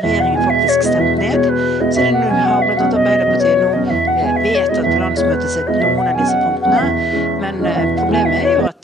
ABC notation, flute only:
X:1
M:6/8
L:1/16
Q:3/8=124
K:E
V:1 name="Flute"
e2 f2 g2 e2 c2 d2 | e2 e2 c2 B4 d2 | e2 f2 g2 f2 e2 f2 | d6 c4 d3/2 f/2 |
e2 f2 g2 e2 c2 d2 | e2 e2 c2 B4 d2 | e2 f2 g2 f3 z f2 | e8- e2 d3/2 f/2 |
e2 f2 g2 e2 c2 d2 |]